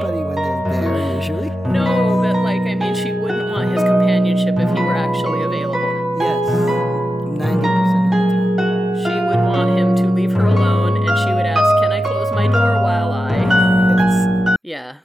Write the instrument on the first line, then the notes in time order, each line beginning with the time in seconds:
harp
Already playing: F#2 F#3 A#3 C#4 E4 A#4 C#5 D#5 F#5 C#6 D#6
0.37 A#4 A#5
0.65 F#2
0.70 F#3
0.75 A#3
0.81 E4
0.86 C#5 C#6
1.65 B2
1.70 F#3
1.76 B3
1.80 D#4
1.86 B4 B5
2.34 A#4 A#5
2.81 G#4 G#5
3.29 F#4 F#5
3.56 B2
3.61 F#3
3.66 B3
3.77 D#4 D#5
4.56 B2
4.62 F3
4.67 G#3
4.72 C#4
4.77 B4 B5
5.26 C#5 C#6
5.73 B4 B5
6.20 G#4 G#5
6.47 B2
6.52 F3
6.57 G#3
6.62 C#4
6.67 B4 B5
7.43 A#2
7.48 F#3
7.53 A#3
7.58 C#4
7.64 A#4 A#5
8.12 G#4 G#5
8.58 F#4 F#5
9.05 F4 F5
9.33 A#2
9.38 F#3
9.43 A#3
9.54 C#4 C#5
10.35 G#2
10.41 G#3
10.46 B3
10.51 C#4
10.56 C#5 C#6
11.07 F5 F6
11.56 D#5 D#6
12.05 C#5 C#6
12.33 G#2
12.38 G#3
12.44 B3
12.49 C#4
12.53 F5 F6
13.29 A#1
13.35 F#3
13.39 A#3
13.45 C#4
13.50 F#5 F#6
13.98 G#5 G#6
14.46 F#5 F#6